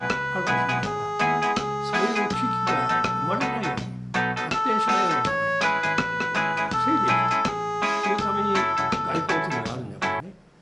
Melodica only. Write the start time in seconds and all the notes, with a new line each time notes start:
Already playing: B4
0.48 B4
0.85 G#4
1.58 G#4
2.32 A4
4.53 A4
5.26 C#5
5.63 B4
6.36 B4
6.67 B4
6.73 A4
7.46 G#4
8.20 A4